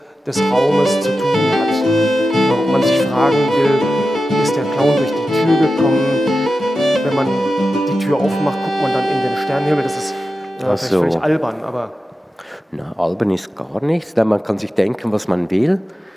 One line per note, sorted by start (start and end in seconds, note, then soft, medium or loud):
0.35 0.54 G3 medium
0.35 0.54 D4 medium
0.35 0.54 G4 medium
0.35 0.53 A4 medium
0.35 0.52 B4 medium
0.53 0.69 D4 soft
0.53 0.70 G4 soft
0.53 0.69 B4 soft
0.53 0.69 B4 medium
0.69 0.85 G3 medium
0.69 0.85 D4 medium
0.69 0.84 G4 medium
0.69 0.87 B4 medium
0.69 0.83 B4 medium
0.84 1.01 G3 medium
0.84 1.02 D4 medium
0.84 1.03 G4 medium
0.84 1.03 B4 medium
0.84 1.03 D5 medium
1.02 1.18 G3 soft
1.02 1.19 D4 medium
1.02 1.18 G4 medium
1.02 1.16 B4 medium
1.02 1.18 C5 medium
1.17 1.34 D4 soft
1.17 1.35 G4 soft
1.17 1.34 B4 soft
1.17 1.36 B4 medium
1.33 1.52 A2 medium
1.33 1.52 E3 medium
1.33 1.52 A3 medium
1.33 1.53 C4 medium
1.33 1.52 E4 medium
1.33 1.54 A4 loud
1.33 1.51 A4 medium
1.52 1.66 A3 soft
1.52 1.68 C4 soft
1.52 1.68 E4 soft
1.52 1.70 G4 medium
1.52 1.68 A4 soft
1.68 1.83 A3 medium
1.68 1.84 C4 medium
1.68 1.83 E4 medium
1.68 1.82 A4 medium
1.83 2.03 A2 medium
1.83 2.03 E3 medium
1.83 2.00 A3 medium
1.83 2.02 C4 medium
1.83 2.02 E4 medium
1.83 2.02 A4 medium
1.83 2.29 C5 loud
2.02 2.17 A3 soft
2.02 2.18 C4 medium
2.02 2.18 E4 medium
2.02 2.16 A4 medium
2.17 2.34 A3 soft
2.17 2.34 C4 soft
2.17 2.34 E4 soft
2.17 2.33 A4 soft
2.32 2.51 C3 medium
2.32 2.51 E3 medium
2.32 2.51 G3 medium
2.32 2.52 C4 medium
2.32 2.51 E4 medium
2.32 2.52 A4 loud
2.32 2.49 C5 medium
2.50 2.65 G3 soft
2.50 2.66 C4 soft
2.50 2.67 E4 soft
2.50 2.65 B4 medium
2.50 2.66 C5 medium
2.66 2.82 G3 medium
2.66 2.81 C4 medium
2.66 2.81 E4 medium
2.66 2.83 B4 medium
2.66 2.80 C5 medium
2.82 3.01 C3 medium
2.82 3.01 E3 medium
2.82 2.98 G3 medium
2.82 3.00 C4 medium
2.82 3.00 E4 medium
2.82 3.00 C5 medium
2.82 3.01 D5 loud
3.00 3.15 G3 medium
3.00 3.16 C4 soft
3.00 3.15 E4 medium
3.00 3.14 C5 medium
3.15 3.32 G3 soft
3.15 3.32 C4 soft
3.15 3.32 E4 soft
3.15 3.33 B4 medium
3.15 3.31 C5 soft
3.31 3.49 D3 medium
3.31 3.50 A3 medium
3.31 3.50 D4 medium
3.31 3.50 F#4 medium
3.31 3.49 A4 medium
3.31 3.48 A4 medium
3.49 3.65 D4 soft
3.49 3.66 F#4 soft
3.49 3.65 A4 soft
3.49 3.66 B4 medium
3.65 3.80 A3 medium
3.65 3.80 D4 medium
3.65 3.80 F#4 medium
3.65 3.83 A4 medium
3.65 3.79 A4 medium
3.80 3.99 D3 soft
3.80 3.97 A3 medium
3.80 3.98 D4 medium
3.80 3.99 F#4 medium
3.80 3.98 A4 medium
3.80 4.16 B4 medium
3.98 4.14 A3 soft
3.98 4.14 D4 soft
3.98 4.14 F#4 soft
3.98 4.11 A4 medium
4.13 4.29 D4 soft
4.13 4.30 F#4 soft
4.13 4.29 A4 soft
4.13 4.29 A4 medium
4.29 4.48 D3 medium
4.29 4.48 A3 medium
4.29 4.48 D4 medium
4.29 4.47 F#4 medium
4.29 4.49 A4 medium
4.29 4.46 A4 medium
4.47 4.62 D4 soft
4.47 4.63 F#4 soft
4.47 4.63 A4 soft
4.47 4.63 B4 medium
4.62 4.78 A3 medium
4.62 4.79 D4 medium
4.62 4.78 F#4 medium
4.62 4.77 A4 medium
4.62 4.81 B4 medium
4.78 4.98 D3 medium
4.78 4.95 A3 medium
4.78 4.96 D4 medium
4.78 4.97 F#4 medium
4.78 4.97 A4 medium
4.78 4.99 D5 medium
4.96 5.12 A3 medium
4.96 5.13 D4 medium
4.96 5.12 F#4 medium
4.96 5.10 A4 medium
4.96 5.14 C5 medium
5.12 5.28 D4 soft
5.12 5.28 F#4 soft
5.12 5.28 A4 soft
5.12 5.28 B4 medium
5.27 5.46 C3 medium
5.27 5.46 E3 medium
5.27 5.46 A3 medium
5.27 5.46 C4 medium
5.27 5.46 E4 medium
5.27 5.44 A4 medium
5.27 5.46 A4 medium
5.45 5.60 A3 soft
5.45 5.61 C4 soft
5.45 5.62 E4 soft
5.45 5.64 G4 medium
5.45 5.61 A4 soft
5.62 5.77 A3 medium
5.62 5.77 C4 medium
5.62 5.76 E4 medium
5.62 5.79 A4 medium
5.62 5.76 A4 medium
5.77 5.96 C3 medium
5.77 5.96 E3 medium
5.77 5.94 A3 medium
5.77 5.95 C4 medium
5.77 5.96 E4 medium
5.77 5.95 A4 medium
5.77 6.29 C5 medium
5.95 6.11 A3 medium
5.95 6.12 C4 medium
5.95 6.11 E4 medium
5.95 6.10 A4 medium
6.11 6.25 A3 soft
6.11 6.26 C4 soft
6.11 6.27 E4 soft
6.11 6.27 A4 soft
6.26 6.44 D3 medium
6.26 6.45 A3 medium
6.26 6.45 C4 medium
6.26 6.45 F#4 medium
6.26 6.47 A4 medium
6.26 6.43 A4 medium
6.44 6.60 C4 soft
6.44 6.61 F#4 soft
6.44 6.60 A4 soft
6.44 6.61 B4 medium
6.60 6.76 A3 medium
6.60 6.75 C4 medium
6.60 6.75 F#4 medium
6.60 6.74 A4 medium
6.60 6.75 B4 medium
6.75 6.95 D3 medium
6.75 6.92 A3 medium
6.75 6.94 C4 medium
6.75 6.94 F#4 medium
6.75 6.94 A4 medium
6.75 6.97 D5 loud
6.94 7.09 A3 medium
6.94 7.10 C4 medium
6.94 7.10 F#4 soft
6.94 7.08 A4 medium
6.94 7.13 C5 medium
7.09 7.25 C4 soft
7.09 7.26 F#4 soft
7.09 7.25 A4 soft
7.09 7.26 A4 medium
7.24 7.43 G3 medium
7.24 7.43 D4 medium
7.24 7.43 G4 medium
7.24 7.41 B4 medium
7.24 7.89 B4 medium
7.42 7.58 D4 soft
7.42 7.59 G4 soft
7.42 7.58 B4 soft
7.57 7.74 G3 medium
7.57 7.73 D4 medium
7.57 7.73 G4 medium
7.57 7.72 B4 medium
7.73 7.90 G3 medium
7.73 7.91 D4 medium
7.73 7.92 G4 medium
7.73 7.92 B4 medium
7.91 8.07 G3 medium
7.91 8.08 D4 medium
7.91 8.07 G4 medium
7.91 8.05 B4 medium
8.06 8.23 D4 soft
8.06 8.23 G4 soft
8.06 8.23 B4 soft
8.19 11.69 G3 medium
8.24 11.74 D4 medium
8.24 10.95 G4 medium
8.28 11.78 G4 medium
8.28 11.81 B4 medium